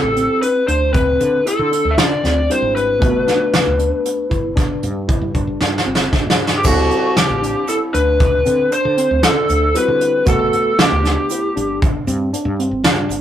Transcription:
Already playing: G3 C4 E4 A4
0.03 A1
0.16 C4, closed hi-hat
0.42 B4, closed hi-hat
0.67 D2 D4 C5, closed hi-hat
0.93 C4 B4, kick, closed hi-hat
1.20 D3, closed hi-hat
1.45 E4 A4, closed hi-hat
1.59 D3
1.71 D4, closed hi-hat
1.85 D2
1.91 E5
1.98 D3 D5, snare, closed hi-hat
2.24 D2 C4, snare, closed hi-hat
2.49 G3 C4 D4 E4 C5, closed hi-hat
2.62 G#1
2.76 B4, closed hi-hat
2.99 G1 A3 B3 F#4, kick, closed hi-hat
3.27 D4, snare, closed hi-hat
3.54 snare, closed hi-hat
3.66 D2
3.79 D4, closed hi-hat
4.05 closed hi-hat
4.30 G1 E4, kick, closed hi-hat
4.56 D4, kick, snare, closed hi-hat
4.83 G2, closed hi-hat
5.08 E4, kick, closed hi-hat
5.21 G2
5.34 D4, kick, closed hi-hat
5.47 G1
5.61 G2, snare
5.78 snare
5.86 G1 C4
5.95 snare
6.13 D4, kick, snare
6.26 G2, snare
6.47 snare
6.58 G4
6.63 D2 G3 C4 E4 F#4 A4, kick, crash, shaker
6.91 closed hi-hat
7.17 G4, snare, closed hi-hat
7.30 A1
7.42 D4, closed hi-hat
7.68 E4 A4, closed hi-hat, shaker
7.93 D2 D4 B4, closed hi-hat
8.20 kick, closed hi-hat
8.46 D3 C4, closed hi-hat, shaker
8.71 D4 C5, closed hi-hat
8.85 D3
8.97 C4, closed hi-hat
9.11 D2
9.23 D3 D4 A4, snare, closed hi-hat
9.49 D2, closed hi-hat, shaker
9.74 G3 C4 E4 F#4 B4, closed hi-hat
9.88 D3
10.01 closed hi-hat
10.26 G1 A3 B3 F#4 A4 F#5, kick, closed hi-hat, shaker
10.53 closed hi-hat
10.79 G4, snare, closed hi-hat
10.92 D2
11.04 D4, snare, closed hi-hat
11.30 E4, closed hi-hat, shaker
11.56 G1 D4, closed hi-hat
11.82 kick, closed hi-hat
12.07 G2 C4, closed hi-hat, shaker
12.33 D4, closed hi-hat
12.45 G2
12.59 C4, closed hi-hat
12.71 G1
12.84 G2 D4, snare, closed hi-hat
13.09 G1, closed hi-hat, shaker

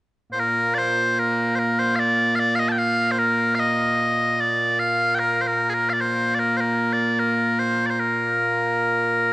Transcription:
0.32 A#2 A#3 C5
0.39 A#4
0.75 C5 D5
1.19 A#4
1.55 A#4 C5
1.79 C5
1.96 D5 F5
2.35 F5
2.39 D5
2.55 D#5 F5
2.69 G5 A5
2.78 F5
3.11 C5
3.19 A#4
3.55 F5
3.59 D#5
4.40 D5
4.79 F5
5.15 G5
5.19 A#4
5.41 C5
5.47 A#4
5.70 G#4
5.74 A#4
5.90 D5 F5
6.01 C5
6.35 D5
6.39 A#4
6.57 A#4 C5
6.93 D5
7.20 A#4
7.59 C5
7.86 C5 D5
7.99 A#4

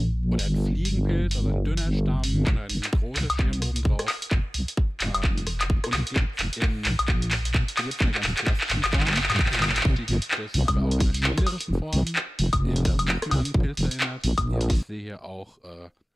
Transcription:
Already playing: A#1
0.39 G1, open hi-hat
0.85 open hi-hat
1.31 open hi-hat
1.77 open hi-hat
2.23 open hi-hat
2.47 C2, kick, clap
2.69 G1, open hi-hat
2.84 clap, closed hi-hat
2.93 kick
3.16 C2, clap, open hi-hat
3.30 C2, closed hi-hat, high woodblock
3.39 kick, clap
3.53 closed hi-hat
3.62 cross-stick, open hi-hat
3.76 closed hi-hat
3.85 kick
3.99 cross-stick, closed hi-hat
4.08 clap, open hi-hat, high woodblock
4.22 closed hi-hat
4.31 F1, kick, clap
4.54 C2, open hi-hat
4.68 closed hi-hat
4.77 kick
5.00 F1, clap, open hi-hat
5.14 F1, closed hi-hat, high woodblock
5.23 kick, clap
5.38 closed hi-hat
5.47 cross-stick, open hi-hat
5.61 clap, closed hi-hat, high woodblock
5.70 kick
5.84 cross-stick, closed hi-hat
5.93 C2, clap, open hi-hat, high woodblock
6.07 closed hi-hat
6.16 A#1, kick, clap
6.39 F1, clap, open hi-hat
6.53 closed hi-hat
6.62 kick, clap
6.85 A#1, clap, open hi-hat
6.99 A#1, closed hi-hat, high woodblock
7.08 kick, clap
7.22 closed hi-hat
7.31 clap, open hi-hat
7.45 closed hi-hat
7.54 kick, clap
7.68 closed hi-hat
7.77 clap, open hi-hat, high woodblock
7.91 closed hi-hat
8.00 G1, kick, clap
8.14 clap
8.23 D1, clap, open hi-hat
8.37 clap, closed hi-hat
8.47 kick, clap
8.61 clap
8.70 G1, clap, open hi-hat
8.84 G1, clap, closed hi-hat, high woodblock
8.93 kick, clap
9.00 clap
9.07 clap, closed hi-hat
9.11 clap
9.16 clap, open hi-hat
9.23 clap
9.30 G2, clap, closed hi-hat, high woodblock
9.34 clap
9.39 kick, clap
9.46 clap
9.53 G1, clap, closed hi-hat
9.57 clap
9.62 clap, open hi-hat, high woodblock
9.69 clap
9.76 clap, closed hi-hat
9.80 clap
9.85 C2, kick
10.08 G1, open hi-hat
10.22 closed hi-hat
10.31 clap
10.54 C2, open hi-hat
10.68 C2, kick, closed hi-hat, high woodblock
10.91 closed hi-hat
11.00 kick, cross-stick, open hi-hat
11.14 closed hi-hat
11.23 clap
11.37 kick, cross-stick, closed hi-hat
11.46 open hi-hat, high woodblock
11.60 closed hi-hat
11.70 F1
11.93 C2, open hi-hat
12.07 closed hi-hat
12.16 clap
12.39 F1, open hi-hat
12.53 F1, kick, closed hi-hat, high woodblock
12.76 closed hi-hat
12.85 kick, cross-stick, open hi-hat
12.99 closed hi-hat, high woodblock
13.08 clap
13.22 cross-stick, closed hi-hat
13.31 C2, open hi-hat, high woodblock
13.45 closed hi-hat
13.54 A#1, kick
13.77 F1, open hi-hat
13.91 closed hi-hat
14.00 clap
14.24 A#1, open hi-hat
14.38 A#1, kick, closed hi-hat, high woodblock
14.61 closed hi-hat
14.70 kick, cross-stick, open hi-hat

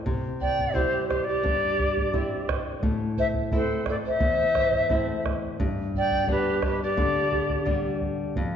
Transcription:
0.06 C3, bombo low
0.41 D5 G5, bombo low
0.59 bombo low
0.74 G3 C4 E4 G4 C5, bombo low
1.07 G4 C5, bombo rim, bombo low
1.24 G4 D5
1.43 G2, bombo low
1.79 bombo low
1.97 bombo low
2.13 G3 C4 E4, bombo low
2.49 bombo rim, bombo low
2.83 A2, bombo low
3.17 C5 E5, bombo low
3.34 bombo low
3.52 A3 C4 E4 A4 C5, bombo low
3.86 A4, bombo rim, bombo low
3.90 D5
4.05 C5 E5
4.20 E2, bombo low
4.55 bombo rim, bombo low
4.73 bombo low
4.89 A3 C4 E4, bombo low
5.26 bombo rim, bombo low
5.60 G2, bombo low
5.94 D5 G5, bombo low
6.11 bombo low
6.27 G3 B3 D4 G4 B4, bombo low
6.62 G4 B4, bombo rim, bombo low
6.82 G4 D5
6.97 D3, bombo low
7.32 bombo low
7.49 bombo low
7.66 G3 B3 D4, bombo low
8.01 bombo low
8.36 F2, bombo low

